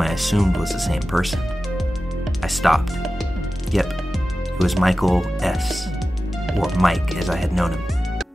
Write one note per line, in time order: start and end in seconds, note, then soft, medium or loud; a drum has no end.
0.00 5.08 A4 medium
0.08 5.05 F1 medium
0.08 5.08 F3 medium
0.08 0.41 C5 loud
0.08 closed hi-hat medium
0.24 closed hi-hat soft
0.31 7.58 D#4 medium
0.39 1.02 F5 loud
0.39 kick loud
0.39 open hi-hat medium
0.55 percussion blips medium
0.71 snare loud
0.71 closed hi-hat medium
0.86 kick loud
0.86 mid tom loud
0.94 closed hi-hat soft
1.02 closed hi-hat medium
1.17 closed hi-hat soft
1.33 1.66 D#5 loud
1.33 kick loud
1.33 closed hi-hat medium
1.33 percussion blips medium
1.49 closed hi-hat soft
1.58 5.08 C5 medium
1.64 2.27 C5 loud
1.64 closed hi-hat medium
1.80 kick loud
1.80 closed hi-hat soft
1.96 closed hi-hat soft
2.11 closed hi-hat soft
2.27 kick loud
2.27 percussion blips medium
2.35 closed hi-hat medium
2.42 closed hi-hat medium
2.58 2.72 C5 medium
2.58 closed hi-hat soft
2.74 kick loud
2.74 closed hi-hat soft
2.89 3.48 F5 loud
2.89 open hi-hat medium
3.05 closed hi-hat medium
3.05 percussion blips medium
3.21 kick loud
3.21 snare loud
3.21 closed hi-hat medium
3.36 mid tom loud
3.44 closed hi-hat soft
3.52 closed hi-hat soft
3.56 closed hi-hat soft
3.60 closed hi-hat medium
3.64 kick loud
3.64 closed hi-hat medium
3.67 closed hi-hat medium
3.71 closed hi-hat medium
3.75 closed hi-hat medium
3.79 4.16 D#5 loud
3.79 closed hi-hat medium
3.83 closed hi-hat soft
3.99 closed hi-hat soft
3.99 percussion blips medium
4.14 4.77 C5 loud
4.14 kick loud
4.14 closed hi-hat medium
4.14 mid tom medium
4.30 closed hi-hat soft
4.46 closed hi-hat medium
4.61 kick loud
4.61 snare loud
4.61 closed hi-hat soft
4.77 closed hi-hat medium
4.77 percussion blips medium
4.92 closed hi-hat medium
5.08 7.55 G#1 medium
5.08 7.58 F#3 medium
5.08 5.41 C#5 loud
5.08 kick loud
5.08 closed hi-hat medium
5.24 closed hi-hat soft
5.39 6.02 F#5 loud
5.39 open hi-hat medium
5.55 kick loud
5.55 closed hi-hat medium
5.71 snare loud
5.71 closed hi-hat medium
5.71 percussion blips medium
5.86 mid tom loud
5.94 closed hi-hat soft
6.02 kick loud
6.02 closed hi-hat medium
6.17 7.58 G#4 medium
6.17 closed hi-hat medium
6.33 6.66 F5 loud
6.33 closed hi-hat medium
6.49 kick loud
6.49 closed hi-hat soft
6.49 percussion blips medium
6.56 closed hi-hat soft
6.56 percussion blips medium
6.64 7.27 D#5 loud
6.64 closed hi-hat medium
6.64 percussion blips medium
6.69 closed hi-hat medium
6.72 closed hi-hat soft
6.72 percussion blips soft
6.75 closed hi-hat medium
6.80 closed hi-hat soft
6.85 closed hi-hat soft
6.90 closed hi-hat soft
6.96 kick loud
6.96 closed hi-hat medium
7.11 snare loud
7.11 closed hi-hat soft
7.22 snare medium
7.27 closed hi-hat medium
7.32 snare medium
7.42 kick loud
7.42 closed hi-hat medium
7.42 percussion blips medium
7.58 8.22 A1 medium
7.58 8.22 G3 loud
7.58 7.91 C#5 loud
7.58 closed hi-hat medium
7.66 8.22 E4 medium
7.74 closed hi-hat soft
7.89 8.22 F#5 loud
7.89 kick loud
7.89 open hi-hat medium
8.05 closed hi-hat medium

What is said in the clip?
I assumed was the same person. I stopped. Yep, it was Michael S., or Mike as I had known him.